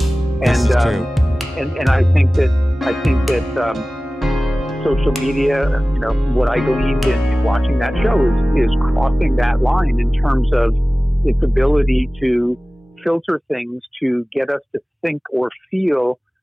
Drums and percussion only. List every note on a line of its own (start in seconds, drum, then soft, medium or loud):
0.00 open hi-hat medium
0.46 kick loud
1.17 kick medium
1.41 finger snap loud
1.87 kick loud
3.05 kick medium
3.28 finger snap loud
5.16 finger snap loud
7.03 finger snap loud